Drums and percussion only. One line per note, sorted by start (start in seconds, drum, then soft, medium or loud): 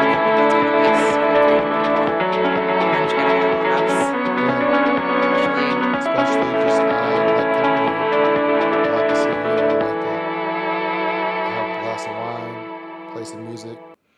0.02 shaker soft
0.14 kick loud
0.14 shaker soft
0.38 shaker medium
0.50 shaker soft
0.62 kick medium
0.62 shaker soft
0.87 shaker medium
0.99 shaker soft
1.10 kick medium
1.10 shaker soft
1.35 shaker medium
1.48 shaker soft
1.59 kick medium
1.59 shaker soft
1.84 shaker medium
1.96 shaker soft
2.07 kick loud
2.07 shaker soft
2.33 shaker medium
2.45 shaker soft
2.56 kick medium
2.56 shaker soft
2.81 shaker medium
2.93 shaker soft
3.04 kick medium
3.04 shaker soft
3.29 shaker medium
3.41 shaker soft
3.52 kick medium
3.52 shaker soft
3.77 shaker medium
3.90 shaker soft
4.01 kick medium
4.01 shaker soft
4.25 shaker medium
4.38 shaker soft
4.49 kick medium
4.49 shaker soft
4.74 shaker medium
4.86 shaker soft
4.97 kick medium
4.97 shaker soft
5.22 shaker medium
5.34 shaker soft
5.46 kick medium
5.46 shaker soft
5.70 shaker medium
5.83 shaker soft
5.94 kick medium
5.94 shaker soft
6.19 shaker medium
6.31 shaker soft
6.42 kick medium
6.42 shaker soft
6.68 shaker medium
6.80 shaker soft
6.91 kick medium
6.91 shaker soft
7.16 shaker medium
7.28 shaker soft
7.39 kick medium
7.39 shaker soft
7.64 shaker medium
7.76 shaker soft
7.88 kick medium
7.88 shaker soft
8.12 shaker medium
8.24 shaker soft
8.36 kick medium
8.36 shaker soft
8.61 shaker medium
8.73 shaker soft
8.84 kick medium
8.84 shaker soft
9.09 shaker medium
9.21 shaker soft
9.33 kick medium
9.33 shaker soft
9.57 shaker medium
9.70 shaker soft
9.81 kick medium